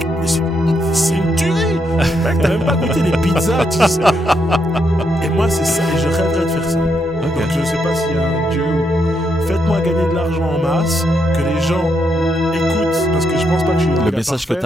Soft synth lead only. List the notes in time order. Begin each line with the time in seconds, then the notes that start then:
0.08 G4
1.25 B4
2.40 A4
3.58 F#4
4.76 G4
5.93 B4
7.12 A4
8.30 A4
9.46 B4
10.64 C5
11.82 B4
12.98 F#4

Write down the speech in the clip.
Mais c'est une tuerie. Mec, t'as même pas goûté les pizzas. tu Et moi, c'est ça. Et je rêverais de faire ça. Donc, je sais pas s'il y a un dieu ou. Faites-moi gagner de l'argent en masse, que les gens écoutent, parce que je pense pas que je suis un le gars message que tu